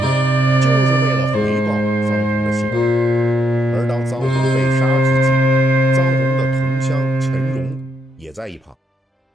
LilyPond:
<<
  \new Staff \with { instrumentName = "Oboe" } { \time 3/4 \key c \minor \tempo 4 = 40 d''4 c''4. r8 | c''2. | }
  \new Staff \with { instrumentName = "Violin" } { \time 3/4 \key c \minor d''4 c''4. r8 | c''2. | }
  \new Staff \with { instrumentName = "Harpsichord" } { \time 3/4 \key c \minor <c' ees' g'>2. | <c c' ees' g' ees''>2. | }
  \new Staff \with { instrumentName = "Harpsichord" } { \clef bass \time 3/4 \key c \minor c4 aes,4 bes,4 | r2. | }
  \new Staff \with { instrumentName = "Cello" } { \clef bass \time 3/4 \key c \minor c4 aes,4 bes,4 | c2. | }
>>